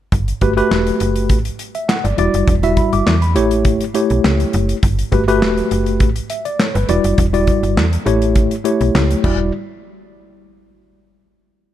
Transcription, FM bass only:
0.12 G1
0.42 G1
0.71 E1
1.01 F#1
1.30 A1
2.05 G1
2.18 E1
2.34 F#1
2.48 E1
2.93 G1
3.07 E2
3.36 A1
4.11 B1
4.25 C#2
4.54 F#1
4.83 G1
5.12 G1
5.42 E1
5.72 F#1
6.00 A1
6.75 G1
6.89 E1
7.05 F#1
7.18 E1
7.63 G1
7.77 E2
8.06 A1
8.81 B1
8.95 C#2
9.24 E1

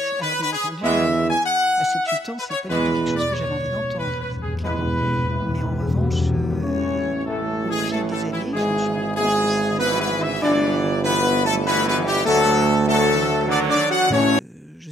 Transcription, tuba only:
0.83 E2
2.69 E2
4.64 E2
6.63 A1
8.52 G#1
10.43 G1
12.27 D2
14.12 A1

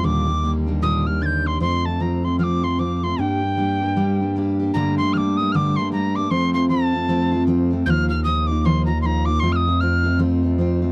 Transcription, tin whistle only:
0.05 D6
0.83 D#6
1.07 F6
1.22 G6 A6
1.47 C6
1.61 C6
1.85 A5
2.01 A#5
2.25 C6
2.39 F6
2.44 D6
2.64 C6
2.79 D6
2.97 D6
3.04 C6
3.20 G5
4.74 A#5
4.98 C6
5.13 F6
5.17 D6
5.37 D#6
5.52 D6 F6
5.76 C6
5.92 A#5
6.16 D6
6.31 C6
6.54 C6
6.69 A5
7.86 G6
7.90 F6
8.09 F6
8.24 D#6
8.47 D6
8.61 D6
8.66 C6
8.86 A#5
9.02 C6
9.06 A#5
9.25 D6
9.40 C6
9.52 D#6 F6
9.80 F6

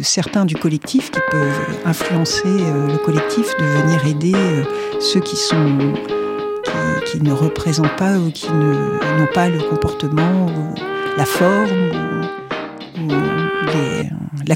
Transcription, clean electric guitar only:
2.00 G#4 C5 D#5
3.17 G#4 C5 D#5
4.33 G#4 C5 D#5
5.50 G#4 C5 D#5
6.67 G#4 C5 D#5
7.84 G#4 C5 D#5
9.01 G#4 C5 D#5
10.17 G#4 C5 D#5
11.34 G4 A#4 D#5
12.51 G4 A#4 D#5
13.67 G4 A#4 D#5

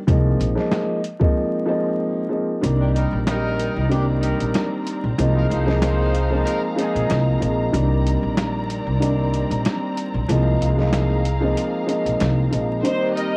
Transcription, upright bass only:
0.08 C2
0.40 A#1
2.63 C2
3.12 A#1
3.76 C2
4.40 A#1
5.04 A#1
5.18 C2
5.50 C2
6.95 A#1
7.10 C2
7.42 A#1
7.73 C2
8.23 A#1
8.87 C2
9.51 A#1
10.14 A#1
10.29 C2
10.61 C2
12.06 A#1
12.20 C2
12.52 A#1

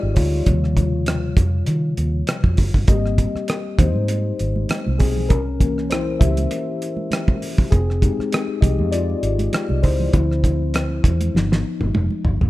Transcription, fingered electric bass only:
0.03 G#1
0.17 D2
0.47 D#2
1.37 F2
1.68 D#3
1.98 D#2
2.44 F2
2.58 F#1
2.74 G1
2.88 G#1
3.35 muted fingered electric bass stroke
3.79 D#2
3.96 G#2
4.40 G#1
4.87 C2
5.00 B1
5.31 C2
6.21 C#2
7.72 F1
8.19 muted fingered electric bass stroke
8.62 C2
8.78 F2
9.23 G#1
9.70 C2
9.84 C#2
10.14 D2
11.04 E2
11.35 G1
11.51 G#1
11.82 G1
11.95 F1
12.25 G1
12.42 F1

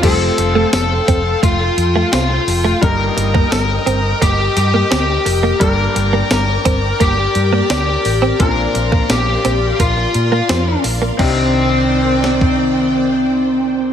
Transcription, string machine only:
0.03 A4 F5 G5 C6
2.82 A#4 D#5 D#6
5.62 D5 D6
8.40 F5 C6
11.19 D#3 C5 D5 G5

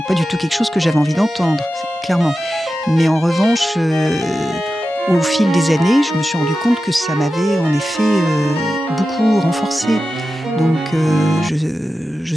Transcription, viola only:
4.99 F4
5.14 D#4
5.46 C#4
5.76 F4
6.07 D#4
6.37 G#4
6.54 F#4
6.70 F4
7.01 F#4
7.17 G#4
7.32 A4
7.64 F4
7.95 D#4
8.25 F4
8.41 D#4
8.56 C#4
8.88 C4
9.19 C#4
9.81 D#4
9.97 C#4
10.12 C4
10.43 A#3
10.75 C#4
11.06 C4
11.37 F4

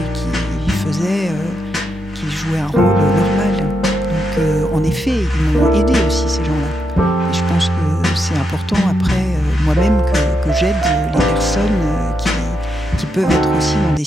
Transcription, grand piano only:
Already playing: D4 D#4 G4 A#4
2.74 A#3 C4 F4
2.78 A4
3.83 C5
4.36 A#4
5.55 A#3 D4
5.61 E4
5.65 A4
6.98 C4 G4 A4
9.76 F4 A4 C5
10.12 D5
10.49 E5
10.82 F5
11.14 C4 D4 G4
11.19 B4
13.23 C4
13.27 D#4 F#4
13.34 A4

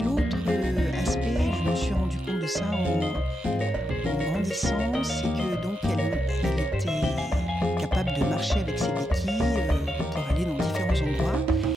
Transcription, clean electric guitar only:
0.18 F3 A#3
0.33 G#3 C4
0.48 C4 F4
0.63 C4 D#4
0.78 C4 D#4
0.93 C#4 F4
1.39 C4 F4
2.27 F4 G#4
2.43 G#4 C5
2.57 C5 D#5
2.72 C#5 F5
3.02 C5 D#5
3.61 A#4 C#5
3.90 G#4 C5
4.06 F4 A#4
4.20 A#4 C#5
4.36 F4 C5
4.50 A#4 C#5
4.66 F4 A#4
4.80 A#4 C#5
4.95 A#4 D#5
5.09 C#5 F5
5.39 C5 D#5
5.99 A#4 C#5
6.28 G#4 C5
6.44 G4 A#4
6.58 A#4 C#5
6.73 G4 C5
6.88 C5 E5
7.03 E5 G5
7.18 F5 G#5
7.48 F5 G#5
7.92 C5 G5
8.07 C#5 F5
8.52 C#5 F5
8.68 G#4 C5
9.12 A#4 C#5
9.28 C#5 F5
9.42 F4 A#4
9.57 A#4 C#5
9.72 A#4 D#5
9.87 C#5 F5
10.16 C5 D#5
10.76 A#4 C#5
10.91 G4 C5
11.06 G4 A#4

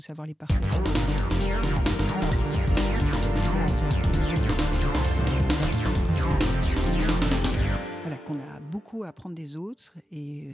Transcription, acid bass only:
0.49 G2
0.62 G2
0.72 G3
0.85 D3
0.94 A#2
1.08 D3
1.17 F2
1.30 F2
1.40 G3
1.53 A#3
1.63 D3
1.76 G2
1.86 G2
1.99 G2
2.09 G3
2.22 D3
2.31 A#2
2.45 D3
2.54 F2
2.68 F2
2.77 G3
2.90 A#3
3.00 D3
3.13 G2
3.23 G2
3.36 G2
3.46 G3
3.59 D3
3.68 A#2
3.81 D3
3.91 F2
4.04 F2
4.14 D3
4.27 F3
4.37 A2
4.50 D2
4.59 D2
4.72 D2
4.82 D3
4.95 A2
5.04 F2
5.18 A2
5.27 C2
5.40 C2
5.50 D3
5.63 F3
5.72 A2
5.86 D2
5.95 F2
6.08 F2
6.18 F3
6.31 C3
6.41 A2
6.54 C3
6.64 D#2
6.77 D#2
6.86 F3
6.99 A3
7.09 A#2
7.22 A#2
7.32 F3
7.45 F2
7.55 G2

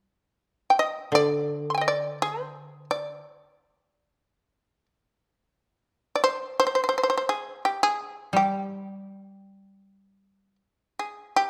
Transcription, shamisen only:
0.70 G5
0.79 D#5
1.15 D5
1.70 C6
1.74 G5 G#5
1.81 D#5
1.88 D5
2.22 C5
2.91 D5
6.15 D5
6.24 C5
6.60 C5
6.67 C5
6.75 C5
6.84 C5
6.89 C5
6.98 C5
7.03 C5
7.10 C5
7.17 C5
7.29 G#4
7.65 G4
7.83 G#4
8.36 G4
10.99 G#4
11.36 G4

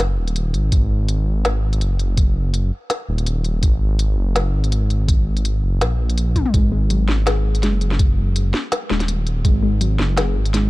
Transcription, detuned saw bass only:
Already playing: F#1
0.17 D#1
0.54 G#1
0.72 G#1
1.81 F#1
3.08 D#1
3.63 G#1
4.17 F#1
4.54 G#1
5.63 F#1
5.81 A#1
6.54 G#1
7.63 F#1
8.90 D#1
9.45 G#1
9.99 F#1
10.36 G#1

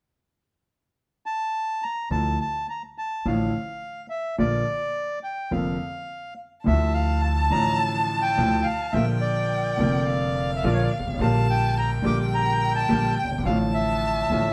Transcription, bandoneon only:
1.26 A5
1.83 A#5
2.11 A5
2.41 A5
2.70 A#5
2.98 A5
3.27 F5
4.10 E5
4.39 D5
5.23 G5
5.52 F5
6.67 E5
6.94 F5
7.22 A5
7.51 A#5
7.78 A5
8.22 G5
8.64 F5
8.92 E5
9.21 D5
10.56 E5
10.66 D5
10.73 C#5
10.83 D5
11.22 F5
11.50 G5
11.78 A#5
12.06 D6
12.34 A#5
12.75 A5
13.19 G5
13.45 F5
13.74 E5

